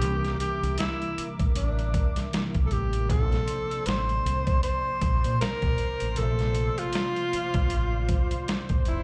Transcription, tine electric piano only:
0.00 C3 E3 G3
0.05 A#3 C#4
0.13 D4
2.32 C3 E3 G3 A#3
2.36 E4
3.07 C3 F3
3.11 A#3 C4
3.15 C4
3.22 D4
6.14 C3 F3
6.19 A3 A#3
6.23 E5

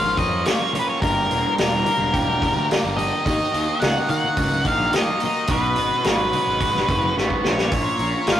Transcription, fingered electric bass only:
Already playing: G#1
0.17 F2
1.02 G1
1.30 E1
1.58 E1
1.99 E1
2.55 D2
2.84 G1
3.26 D#2
3.54 D#2
3.82 C#2
4.10 D#3
4.37 C#2
4.65 A#1
5.48 B1
5.77 G#1
6.05 G#1
6.47 G#1
6.88 F#1
7.17 G#1
7.44 A#1
7.72 A#1
7.99 A#1
8.28 G#1

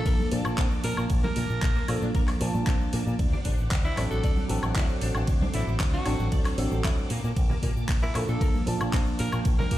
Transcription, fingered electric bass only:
0.06 A#1
0.32 A#2
0.46 A#2
0.58 A#1
0.84 A#2
0.98 A#2
1.10 A#1
1.36 A#2
1.50 A#2
1.62 A#1
1.89 A#2
2.02 A#2
2.15 A#1
2.41 A#2
2.55 A#2
2.67 A#1
2.93 A#2
3.07 A#2
3.19 D2
3.45 A1
3.59 A1
3.72 D2
3.97 A1
4.11 A1
4.23 D2
4.49 A1
4.63 A1
4.76 D2
5.02 A1
5.15 A1
5.28 D2
5.54 A1
5.67 A1
5.80 D2
6.06 A1
6.19 A1
6.32 D2
6.58 A1
6.71 A1
6.84 D2
7.11 A#2
7.24 A#2
7.37 A#1
7.63 A#2
7.76 A#2
7.89 A#1
8.15 A#2
8.28 A#2
8.41 A#1
8.67 A#2
8.81 A#2
8.93 A#1
9.20 A#2
9.33 A#2
9.45 A#1
9.71 A#2

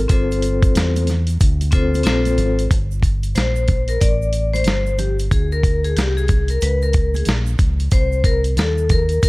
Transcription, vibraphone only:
0.08 C4 F4 A4 C5
1.71 C4 F4 A4 C5
2.04 C4 F4 A4 C5
3.35 C5
3.89 A#4
4.01 D5
4.54 C5
4.99 G4
5.32 G#4
5.52 A#4
5.84 G#4
5.96 G4
6.17 G#4
6.50 A#4
6.63 B4
6.83 A#4
7.15 G#4
7.92 C5
8.25 A#4
8.58 A4
8.92 A#4
9.24 A#4

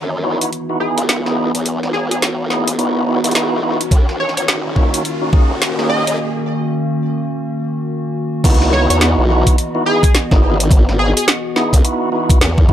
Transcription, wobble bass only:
Already playing: F#2
0.98 C#2
1.54 E2
1.83 G#1
2.68 C#2
2.79 G#1
3.24 C#2
3.91 D#2
4.37 G#1
5.50 D#2
6.07 F#2
8.44 C#2
8.90 E2
9.18 B1
10.32 G#1
11.73 C#2
12.41 E2

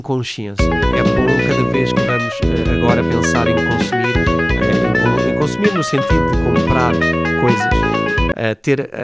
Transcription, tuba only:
0.59 E2
0.83 B1
2.43 E2
2.65 E2
4.15 E2
4.26 E2
4.49 B1
6.10 E2
6.34 E2
7.71 A1
8.18 E2

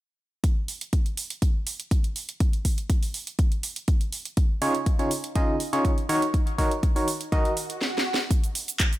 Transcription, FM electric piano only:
4.62 C#3 D#4 F4 G#4 C#5
4.99 C#3 D#4 F4 G#4 C#5
5.36 C#3 D#4 F4 G#4 D#5
5.73 C#3 D#4 F4 G#4 C#5
6.09 D#3 D#4 F#4 A#4 C#5
6.58 D#3 D#4 F#4 A#4 C#5
6.96 D#3 D#4 F#4 A#4 C#5
7.32 D#3 D#4 F#4 A#4 D#5

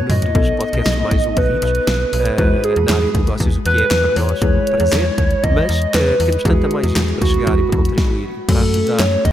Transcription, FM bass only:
0.09 F#2
0.35 B1
0.73 B1
0.86 B1
1.11 A1
1.37 B1
1.62 B1
1.87 B1
2.13 B1
2.38 E2
2.77 E2
2.89 E2
3.15 D#2
3.40 E2
3.66 E2
3.91 E2
4.16 E2
4.42 E2
4.80 E2
4.93 E2
5.18 D#2
5.44 E2
5.69 E2
5.94 E2
6.20 E2
6.45 E2
6.83 E2
6.96 E2
7.22 D#2
7.47 E2
7.72 E2
8.49 F#2
8.99 F#2
9.25 C#2

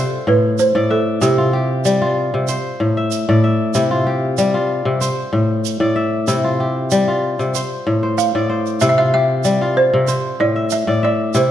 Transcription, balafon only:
Already playing: A4
0.28 B4
0.59 C5
0.91 A4
1.22 G4
8.18 F5
8.81 E5
8.89 E5
8.98 E5
9.14 E5
9.77 C5
10.41 D5
10.72 E5
11.05 D5
11.37 C5

